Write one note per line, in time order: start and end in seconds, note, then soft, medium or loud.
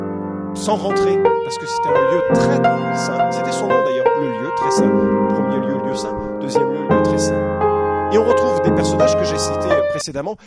0.00 1.26 G2 soft
0.00 1.26 F3 soft
0.00 1.26 B3 medium
0.00 0.49 A4 medium
0.90 1.26 G4 medium
1.25 1.91 A#4 medium
1.89 1.95 B4 medium
1.95 2.62 C5 medium
2.30 3.32 C3 soft
2.30 3.32 F3 soft
2.30 3.33 A#3 medium
2.64 3.17 F5 loud
3.19 3.72 F5 medium
3.70 4.07 C5 medium
4.06 4.63 A#4 medium
4.61 5.99 G4 medium
4.77 5.26 G#2 soft
4.77 5.26 G3 soft
4.77 5.27 C4 medium
6.55 6.87 A#4 medium
6.89 7.38 F2 soft
6.89 7.39 D#3 soft
6.89 7.39 G#3 medium
6.89 7.63 C5 medium
7.61 8.27 G#4 medium
8.30 8.97 C5 medium
8.66 8.97 F2 soft
8.66 8.98 D#3 soft
8.66 8.98 G#3 soft
9.00 9.67 D#5 medium
9.71 10.01 D5 medium